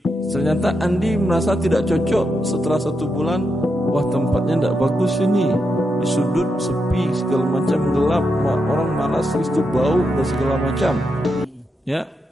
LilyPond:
<<
  \new Staff \with { instrumentName = "Grand piano" } { \time 4/4 \key e \minor \tempo 4 = 126 <g b e' b'>2.~ <g b e' b'>8 <g b e' b'>8 | <g b e' b'>2.~ <g b e' b'>8 <g b e' b'>8 | <b, fis b d' b'>2.~ <b, fis b d' b'>8 <b, fis b d' b'>8 | <b, fis b d' b'>2.~ <b, fis b d' b'>8 r8 |
<fis a d' a'>2.~ <fis a d' a'>8 <fis a d' a'>8 | <fis a d' a'>2.~ <fis a d' a'>8 <fis a d' a'>8 | }
  \new Staff \with { instrumentName = "Analog synth pad" } { \clef bass \time 4/4 \key e \minor << { <b, g>1~ | <b, g>1 | <fis d'>1~ | <fis d'>1 |
a,1 | b,1 | } \\ { e,1~ | e,1 | r1 | r1 |
d,1~ | d,1 | } >> }
  \new DrumStaff \with { instrumentName = "Drums" } \drummode { \time 4/4 r8 hho8 r8 hho8 r8 hho8 r8 hho8 | r8 hho8 r8 hho8 r8 hho8 r8 hho8 | r8 hho8 r8 hho8 r8 hho8 r8 hho8 | r8 hho8 r8 hho8 r8 hho8 r8 hho8 |
r8 hho8 r8 hho8 r8 hho8 r8 hho8 | r8 hho8 r8 hho8 r8 hho8 r8 hho8 | }
>>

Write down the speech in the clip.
Ternyata Andi merasa tidak cocok setelah satu bulan. Wah tempatnya tidak bagus ini. Di sudut sepi segala macam gelap. Orang malas itu bau dan segala macam. Ya.